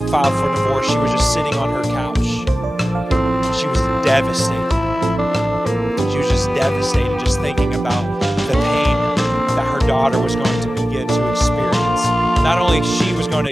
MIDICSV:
0, 0, Header, 1, 6, 480
1, 0, Start_track
1, 0, Tempo, 638298
1, 660, Time_signature, 4, 2, 24, 8
1, 10127, End_track
2, 0, Start_track
2, 0, Title_t, "Analog synth pad"
2, 0, Program_c, 0, 89
2, 0, Note_on_c, 0, 53, 74
2, 0, Note_on_c, 0, 72, 65
2, 0, Note_on_c, 0, 80, 66
2, 0, Note_on_c, 0, 87, 77
2, 629, Note_off_c, 0, 72, 0
2, 641, Note_off_c, 0, 87, 0
2, 642, Note_off_c, 0, 80, 0
2, 656, Note_on_c, 0, 86, 82
2, 659, Note_on_c, 0, 58, 66
2, 659, Note_on_c, 0, 81, 67
2, 2321, Note_off_c, 0, 86, 0
2, 2322, Note_off_c, 0, 58, 0
2, 2341, Note_on_c, 0, 72, 64
2, 2342, Note_on_c, 0, 88, 82
2, 4469, Note_off_c, 0, 81, 0
2, 4479, Note_off_c, 0, 72, 0
2, 4479, Note_off_c, 0, 88, 0
2, 4493, Note_on_c, 0, 79, 62
2, 4493, Note_on_c, 0, 86, 75
2, 4494, Note_on_c, 0, 71, 64
2, 6390, Note_off_c, 0, 53, 0
2, 6397, Note_off_c, 0, 79, 0
2, 6397, Note_off_c, 0, 86, 0
2, 6398, Note_off_c, 0, 71, 0
2, 6415, Note_on_c, 0, 86, 78
2, 6416, Note_on_c, 0, 53, 72
2, 6417, Note_on_c, 0, 58, 64
2, 6419, Note_on_c, 0, 81, 67
2, 10127, Note_off_c, 0, 53, 0
2, 10127, Note_off_c, 0, 58, 0
2, 10127, Note_off_c, 0, 81, 0
2, 10127, Note_off_c, 0, 86, 0
2, 10127, End_track
3, 0, Start_track
3, 0, Title_t, "FM electric piano"
3, 0, Program_c, 1, 5
3, 0, Control_c, 1, 64, 127
3, 0, Note_on_c, 1, 53, 69
3, 0, Note_on_c, 1, 60, 64
3, 0, Note_on_c, 1, 63, 65
3, 0, Note_on_c, 1, 68, 77
3, 612, Note_off_c, 1, 53, 0
3, 613, Note_off_c, 1, 60, 0
3, 615, Note_off_c, 1, 63, 0
3, 616, Note_off_c, 1, 68, 0
3, 660, Note_on_c, 1, 53, 65
3, 665, Note_on_c, 1, 58, 61
3, 668, Note_on_c, 1, 62, 62
3, 670, Control_c, 1, 64, 0
3, 671, Note_on_c, 1, 69, 73
3, 790, Control_c, 1, 64, 127
3, 1557, Note_off_c, 1, 53, 0
3, 1559, Note_off_c, 1, 58, 0
3, 1561, Note_off_c, 1, 62, 0
3, 1562, Note_off_c, 1, 69, 0
3, 1861, Note_on_c, 1, 72, 64
3, 1974, Note_off_c, 1, 72, 0
3, 1982, Note_on_c, 1, 74, 65
3, 2209, Note_off_c, 1, 74, 0
3, 2219, Note_on_c, 1, 77, 61
3, 2332, Note_on_c, 1, 53, 72
3, 2335, Note_on_c, 1, 60, 65
3, 2338, Note_on_c, 1, 64, 67
3, 2343, Note_on_c, 1, 69, 77
3, 2349, Control_c, 1, 64, 0
3, 2447, Note_off_c, 1, 77, 0
3, 2476, Control_c, 1, 64, 127
3, 3233, Note_off_c, 1, 53, 0
3, 3234, Note_off_c, 1, 60, 0
3, 3236, Note_off_c, 1, 64, 0
3, 3238, Note_off_c, 1, 69, 0
3, 3772, Note_on_c, 1, 53, 69
3, 3775, Note_on_c, 1, 60, 65
3, 3778, Note_on_c, 1, 64, 65
3, 3781, Note_on_c, 1, 69, 77
3, 4449, Note_off_c, 1, 53, 0
3, 4450, Note_off_c, 1, 60, 0
3, 4451, Note_off_c, 1, 64, 0
3, 4453, Note_off_c, 1, 69, 0
3, 4491, Note_on_c, 1, 53, 66
3, 4495, Note_on_c, 1, 59, 64
3, 4498, Note_on_c, 1, 62, 61
3, 4502, Note_on_c, 1, 67, 73
3, 4509, Control_c, 1, 64, 0
3, 4623, Control_c, 1, 64, 127
3, 5392, Note_off_c, 1, 53, 0
3, 5394, Note_off_c, 1, 59, 0
3, 5396, Note_off_c, 1, 62, 0
3, 5398, Note_off_c, 1, 67, 0
3, 5695, Note_on_c, 1, 53, 81
3, 5699, Note_on_c, 1, 83, 65
3, 5700, Note_on_c, 1, 59, 73
3, 5700, Note_on_c, 1, 62, 74
3, 5704, Note_on_c, 1, 67, 90
3, 5922, Note_off_c, 1, 83, 0
3, 5939, Note_on_c, 1, 79, 61
3, 6162, Note_off_c, 1, 79, 0
3, 6180, Note_on_c, 1, 77, 65
3, 6370, Note_off_c, 1, 53, 0
3, 6372, Note_off_c, 1, 59, 0
3, 6373, Note_off_c, 1, 62, 0
3, 6375, Note_off_c, 1, 67, 0
3, 6403, Note_off_c, 1, 77, 0
3, 6414, Note_on_c, 1, 53, 66
3, 6417, Note_on_c, 1, 58, 60
3, 6420, Note_on_c, 1, 62, 61
3, 6423, Note_on_c, 1, 69, 76
3, 6429, Control_c, 1, 64, 0
3, 6581, Control_c, 1, 64, 127
3, 7314, Note_off_c, 1, 53, 0
3, 7316, Note_off_c, 1, 58, 0
3, 7317, Note_off_c, 1, 62, 0
3, 7318, Note_off_c, 1, 69, 0
3, 7613, Note_on_c, 1, 53, 74
3, 7616, Note_on_c, 1, 58, 66
3, 7619, Note_on_c, 1, 62, 64
3, 7622, Note_on_c, 1, 69, 79
3, 8289, Note_off_c, 1, 53, 0
3, 8291, Note_off_c, 1, 58, 0
3, 8292, Note_off_c, 1, 62, 0
3, 8294, Note_off_c, 1, 69, 0
3, 8336, Note_on_c, 1, 53, 67
3, 8341, Note_on_c, 1, 58, 61
3, 8344, Note_on_c, 1, 62, 61
3, 8346, Note_on_c, 1, 69, 78
3, 9235, Note_off_c, 1, 53, 0
3, 9237, Note_off_c, 1, 58, 0
3, 9239, Note_off_c, 1, 62, 0
3, 9240, Note_off_c, 1, 69, 0
3, 9532, Note_on_c, 1, 53, 86
3, 9534, Note_on_c, 1, 58, 80
3, 9539, Note_on_c, 1, 62, 83
3, 9542, Note_on_c, 1, 69, 94
3, 10127, Note_off_c, 1, 53, 0
3, 10127, Note_off_c, 1, 58, 0
3, 10127, Note_off_c, 1, 62, 0
3, 10127, Note_off_c, 1, 69, 0
3, 10127, End_track
4, 0, Start_track
4, 0, Title_t, "Tenor saxophone"
4, 0, Program_c, 2, 66
4, 185, Note_on_c, 2, 60, 91
4, 662, Note_on_c, 2, 62, 99
4, 673, Note_off_c, 2, 60, 0
4, 1141, Note_off_c, 2, 62, 0
4, 1149, Note_on_c, 2, 62, 80
4, 1594, Note_off_c, 2, 62, 0
4, 2344, Note_on_c, 2, 60, 95
4, 2791, Note_off_c, 2, 60, 0
4, 2826, Note_on_c, 2, 60, 97
4, 3272, Note_off_c, 2, 60, 0
4, 3305, Note_on_c, 2, 60, 90
4, 3541, Note_on_c, 2, 64, 105
4, 3553, Note_off_c, 2, 60, 0
4, 3896, Note_off_c, 2, 64, 0
4, 3900, Note_on_c, 2, 62, 97
4, 4259, Note_on_c, 2, 58, 85
4, 4270, Note_off_c, 2, 62, 0
4, 4498, Note_on_c, 2, 59, 86
4, 4509, Note_off_c, 2, 58, 0
4, 5939, Note_off_c, 2, 59, 0
4, 6418, Note_on_c, 2, 62, 105
4, 6869, Note_off_c, 2, 62, 0
4, 6900, Note_on_c, 2, 60, 90
4, 7383, Note_on_c, 2, 58, 83
4, 7394, Note_off_c, 2, 60, 0
4, 7613, Note_off_c, 2, 58, 0
4, 7618, Note_on_c, 2, 58, 73
4, 8069, Note_off_c, 2, 58, 0
4, 8340, Note_on_c, 2, 62, 90
4, 8821, Note_on_c, 2, 65, 106
4, 8832, Note_off_c, 2, 62, 0
4, 10020, Note_off_c, 2, 65, 0
4, 10127, End_track
5, 0, Start_track
5, 0, Title_t, "FM bass"
5, 0, Program_c, 3, 39
5, 0, Note_on_c, 3, 34, 87
5, 114, Note_off_c, 3, 34, 0
5, 180, Note_on_c, 3, 32, 100
5, 352, Note_off_c, 3, 32, 0
5, 423, Note_on_c, 3, 32, 90
5, 594, Note_off_c, 3, 32, 0
5, 663, Note_on_c, 3, 34, 101
5, 834, Note_off_c, 3, 34, 0
5, 899, Note_on_c, 3, 34, 91
5, 1072, Note_off_c, 3, 34, 0
5, 1143, Note_on_c, 3, 34, 99
5, 1314, Note_off_c, 3, 34, 0
5, 1380, Note_on_c, 3, 34, 91
5, 1553, Note_off_c, 3, 34, 0
5, 1620, Note_on_c, 3, 34, 100
5, 1793, Note_off_c, 3, 34, 0
5, 1859, Note_on_c, 3, 36, 89
5, 2032, Note_off_c, 3, 36, 0
5, 2102, Note_on_c, 3, 34, 101
5, 2274, Note_off_c, 3, 34, 0
5, 2339, Note_on_c, 3, 33, 97
5, 2685, Note_off_c, 3, 33, 0
5, 2819, Note_on_c, 3, 33, 94
5, 2992, Note_off_c, 3, 33, 0
5, 3061, Note_on_c, 3, 33, 97
5, 3233, Note_off_c, 3, 33, 0
5, 3298, Note_on_c, 3, 33, 97
5, 3471, Note_off_c, 3, 33, 0
5, 3537, Note_on_c, 3, 33, 92
5, 3711, Note_off_c, 3, 33, 0
5, 3779, Note_on_c, 3, 33, 88
5, 3952, Note_off_c, 3, 33, 0
5, 4019, Note_on_c, 3, 33, 101
5, 4192, Note_off_c, 3, 33, 0
5, 4257, Note_on_c, 3, 33, 101
5, 4430, Note_off_c, 3, 33, 0
5, 4499, Note_on_c, 3, 31, 99
5, 4672, Note_off_c, 3, 31, 0
5, 4739, Note_on_c, 3, 31, 104
5, 4912, Note_off_c, 3, 31, 0
5, 4977, Note_on_c, 3, 31, 98
5, 5151, Note_off_c, 3, 31, 0
5, 5221, Note_on_c, 3, 31, 95
5, 5393, Note_off_c, 3, 31, 0
5, 5458, Note_on_c, 3, 31, 94
5, 5632, Note_off_c, 3, 31, 0
5, 5697, Note_on_c, 3, 33, 82
5, 5870, Note_off_c, 3, 33, 0
5, 5940, Note_on_c, 3, 31, 101
5, 6113, Note_off_c, 3, 31, 0
5, 6180, Note_on_c, 3, 31, 94
5, 6352, Note_off_c, 3, 31, 0
5, 6418, Note_on_c, 3, 34, 105
5, 6591, Note_off_c, 3, 34, 0
5, 6657, Note_on_c, 3, 34, 98
5, 6831, Note_off_c, 3, 34, 0
5, 6896, Note_on_c, 3, 34, 97
5, 7070, Note_off_c, 3, 34, 0
5, 7133, Note_on_c, 3, 34, 91
5, 7308, Note_off_c, 3, 34, 0
5, 7377, Note_on_c, 3, 34, 94
5, 7550, Note_off_c, 3, 34, 0
5, 7618, Note_on_c, 3, 34, 97
5, 7791, Note_off_c, 3, 34, 0
5, 7858, Note_on_c, 3, 34, 104
5, 8031, Note_off_c, 3, 34, 0
5, 8097, Note_on_c, 3, 34, 91
5, 8271, Note_off_c, 3, 34, 0
5, 8338, Note_on_c, 3, 34, 107
5, 8511, Note_off_c, 3, 34, 0
5, 8578, Note_on_c, 3, 34, 98
5, 8751, Note_off_c, 3, 34, 0
5, 8815, Note_on_c, 3, 34, 101
5, 8990, Note_off_c, 3, 34, 0
5, 9055, Note_on_c, 3, 34, 93
5, 9229, Note_off_c, 3, 34, 0
5, 9297, Note_on_c, 3, 34, 103
5, 9471, Note_off_c, 3, 34, 0
5, 9538, Note_on_c, 3, 34, 105
5, 9711, Note_off_c, 3, 34, 0
5, 9777, Note_on_c, 3, 34, 106
5, 9950, Note_off_c, 3, 34, 0
5, 10017, Note_on_c, 3, 34, 89
5, 10127, Note_off_c, 3, 34, 0
5, 10127, End_track
6, 0, Start_track
6, 0, Title_t, "Drums"
6, 57, Note_on_c, 9, 42, 50
6, 132, Note_off_c, 9, 42, 0
6, 180, Note_on_c, 9, 42, 71
6, 181, Note_on_c, 9, 37, 105
6, 255, Note_off_c, 9, 42, 0
6, 256, Note_off_c, 9, 37, 0
6, 421, Note_on_c, 9, 42, 58
6, 496, Note_off_c, 9, 42, 0
6, 661, Note_on_c, 9, 42, 74
6, 736, Note_off_c, 9, 42, 0
6, 900, Note_on_c, 9, 42, 78
6, 901, Note_on_c, 9, 36, 74
6, 976, Note_off_c, 9, 36, 0
6, 976, Note_off_c, 9, 42, 0
6, 1143, Note_on_c, 9, 37, 100
6, 1143, Note_on_c, 9, 42, 78
6, 1218, Note_off_c, 9, 37, 0
6, 1218, Note_off_c, 9, 42, 0
6, 1379, Note_on_c, 9, 42, 65
6, 1455, Note_off_c, 9, 42, 0
6, 1620, Note_on_c, 9, 36, 81
6, 1620, Note_on_c, 9, 42, 79
6, 1695, Note_off_c, 9, 36, 0
6, 1695, Note_off_c, 9, 42, 0
6, 1860, Note_on_c, 9, 36, 83
6, 1860, Note_on_c, 9, 42, 58
6, 1935, Note_off_c, 9, 36, 0
6, 1935, Note_off_c, 9, 42, 0
6, 2100, Note_on_c, 9, 42, 73
6, 2101, Note_on_c, 9, 37, 101
6, 2175, Note_off_c, 9, 42, 0
6, 2176, Note_off_c, 9, 37, 0
6, 2340, Note_on_c, 9, 36, 98
6, 2340, Note_on_c, 9, 42, 57
6, 2415, Note_off_c, 9, 36, 0
6, 2415, Note_off_c, 9, 42, 0
6, 2581, Note_on_c, 9, 42, 70
6, 2656, Note_off_c, 9, 42, 0
6, 2819, Note_on_c, 9, 42, 76
6, 2820, Note_on_c, 9, 36, 75
6, 2894, Note_off_c, 9, 42, 0
6, 2895, Note_off_c, 9, 36, 0
6, 3060, Note_on_c, 9, 37, 90
6, 3060, Note_on_c, 9, 42, 78
6, 3135, Note_off_c, 9, 37, 0
6, 3135, Note_off_c, 9, 42, 0
6, 3301, Note_on_c, 9, 42, 69
6, 3376, Note_off_c, 9, 42, 0
6, 3538, Note_on_c, 9, 42, 77
6, 3539, Note_on_c, 9, 36, 88
6, 3614, Note_off_c, 9, 36, 0
6, 3614, Note_off_c, 9, 42, 0
6, 3778, Note_on_c, 9, 42, 60
6, 3853, Note_off_c, 9, 42, 0
6, 4019, Note_on_c, 9, 42, 69
6, 4020, Note_on_c, 9, 37, 105
6, 4094, Note_off_c, 9, 42, 0
6, 4095, Note_off_c, 9, 37, 0
6, 4260, Note_on_c, 9, 42, 60
6, 4335, Note_off_c, 9, 42, 0
6, 4498, Note_on_c, 9, 42, 75
6, 4573, Note_off_c, 9, 42, 0
6, 4739, Note_on_c, 9, 36, 76
6, 4739, Note_on_c, 9, 42, 73
6, 4814, Note_off_c, 9, 36, 0
6, 4814, Note_off_c, 9, 42, 0
6, 4978, Note_on_c, 9, 37, 89
6, 4978, Note_on_c, 9, 42, 80
6, 5053, Note_off_c, 9, 42, 0
6, 5054, Note_off_c, 9, 37, 0
6, 5219, Note_on_c, 9, 42, 66
6, 5220, Note_on_c, 9, 36, 77
6, 5294, Note_off_c, 9, 42, 0
6, 5296, Note_off_c, 9, 36, 0
6, 5458, Note_on_c, 9, 42, 85
6, 5459, Note_on_c, 9, 36, 87
6, 5533, Note_off_c, 9, 42, 0
6, 5534, Note_off_c, 9, 36, 0
6, 5698, Note_on_c, 9, 36, 81
6, 5698, Note_on_c, 9, 42, 58
6, 5773, Note_off_c, 9, 36, 0
6, 5773, Note_off_c, 9, 42, 0
6, 5814, Note_on_c, 9, 42, 48
6, 5889, Note_off_c, 9, 42, 0
6, 5938, Note_on_c, 9, 38, 49
6, 6013, Note_off_c, 9, 38, 0
6, 6176, Note_on_c, 9, 38, 78
6, 6251, Note_off_c, 9, 38, 0
6, 6297, Note_on_c, 9, 38, 74
6, 6372, Note_off_c, 9, 38, 0
6, 6417, Note_on_c, 9, 36, 107
6, 6417, Note_on_c, 9, 49, 82
6, 6492, Note_off_c, 9, 36, 0
6, 6492, Note_off_c, 9, 49, 0
6, 6654, Note_on_c, 9, 42, 74
6, 6657, Note_on_c, 9, 36, 81
6, 6729, Note_off_c, 9, 42, 0
6, 6733, Note_off_c, 9, 36, 0
6, 6895, Note_on_c, 9, 38, 94
6, 6895, Note_on_c, 9, 42, 79
6, 6970, Note_off_c, 9, 38, 0
6, 6970, Note_off_c, 9, 42, 0
6, 7133, Note_on_c, 9, 42, 70
6, 7208, Note_off_c, 9, 42, 0
6, 7373, Note_on_c, 9, 42, 78
6, 7376, Note_on_c, 9, 36, 93
6, 7448, Note_off_c, 9, 42, 0
6, 7452, Note_off_c, 9, 36, 0
6, 7617, Note_on_c, 9, 42, 60
6, 7693, Note_off_c, 9, 42, 0
6, 7734, Note_on_c, 9, 42, 55
6, 7809, Note_off_c, 9, 42, 0
6, 7857, Note_on_c, 9, 42, 73
6, 7858, Note_on_c, 9, 38, 102
6, 7932, Note_off_c, 9, 42, 0
6, 7933, Note_off_c, 9, 38, 0
6, 8099, Note_on_c, 9, 42, 62
6, 8174, Note_off_c, 9, 42, 0
6, 8339, Note_on_c, 9, 42, 77
6, 8414, Note_off_c, 9, 42, 0
6, 8577, Note_on_c, 9, 42, 78
6, 8579, Note_on_c, 9, 36, 77
6, 8652, Note_off_c, 9, 42, 0
6, 8654, Note_off_c, 9, 36, 0
6, 8818, Note_on_c, 9, 38, 95
6, 8818, Note_on_c, 9, 42, 78
6, 8893, Note_off_c, 9, 38, 0
6, 8893, Note_off_c, 9, 42, 0
6, 9058, Note_on_c, 9, 42, 67
6, 9133, Note_off_c, 9, 42, 0
6, 9297, Note_on_c, 9, 42, 84
6, 9298, Note_on_c, 9, 36, 95
6, 9372, Note_off_c, 9, 42, 0
6, 9373, Note_off_c, 9, 36, 0
6, 9537, Note_on_c, 9, 36, 83
6, 9538, Note_on_c, 9, 42, 64
6, 9612, Note_off_c, 9, 36, 0
6, 9613, Note_off_c, 9, 42, 0
6, 9779, Note_on_c, 9, 42, 72
6, 9780, Note_on_c, 9, 38, 110
6, 9854, Note_off_c, 9, 42, 0
6, 9855, Note_off_c, 9, 38, 0
6, 9898, Note_on_c, 9, 42, 47
6, 9973, Note_off_c, 9, 42, 0
6, 10016, Note_on_c, 9, 42, 60
6, 10091, Note_off_c, 9, 42, 0
6, 10127, End_track
0, 0, End_of_file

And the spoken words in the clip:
filed for divorce, she was just sitting on her couch and she was devastated. She was just devastated, just thinking about the pain that her daughter was going to begin to experience. And not only she was going to